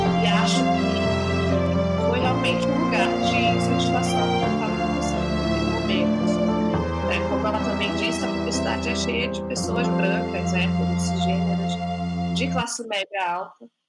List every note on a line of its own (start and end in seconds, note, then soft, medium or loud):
0.04 2.19 F2 soft
0.04 0.79 F5 medium
0.31 0.70 G3 soft
0.55 0.94 C4 soft
0.78 1.18 G3 soft
0.78 1.50 E5 medium
1.05 1.42 C3 soft
1.28 1.65 G3 soft
1.50 1.89 C4 soft
1.50 2.23 D5 soft
1.74 2.13 G3 soft
1.98 2.23 A4 soft
2.22 4.37 A#1 soft
2.22 4.42 A#2 soft
2.22 2.97 C5 medium
2.48 2.89 F3 soft
2.74 3.14 C4 soft
2.98 3.37 F3 soft
2.98 3.70 F5 medium
3.23 3.61 F2 soft
3.46 3.84 F3 soft
3.69 4.07 C4 soft
3.69 4.06 F5 soft
3.93 4.32 F3 soft
4.07 4.43 G5 medium
4.19 4.43 A#4 soft
4.43 6.70 D2 soft
4.43 6.71 D2 soft
4.43 5.17 F5 soft
4.66 5.06 F3 soft
4.93 5.32 D4 soft
5.16 5.56 F3 soft
5.16 5.93 E5 medium
5.43 5.83 A2 soft
5.67 6.09 F3 soft
5.93 6.36 D4 soft
5.93 6.74 D5 medium
6.21 6.64 F3 soft
6.48 6.75 A4 soft
6.74 9.52 E2 soft
6.74 9.25 E2 soft
6.74 7.59 C5 soft
7.02 7.47 G3 soft
7.30 7.77 C4 soft
7.59 8.07 G3 soft
7.59 8.50 E5 soft
7.89 8.39 E3 soft
8.20 8.73 G3 soft
8.53 9.08 C4 soft
8.53 9.03 E5 soft
8.87 9.43 G3 soft
9.23 9.57 C5 soft
9.57 12.63 F2 soft
9.57 12.63 F5 soft
9.64 12.63 F3 soft
9.71 12.63 G3 soft
9.78 12.63 C4 soft
9.84 12.63 A4 soft
9.92 12.63 C5 soft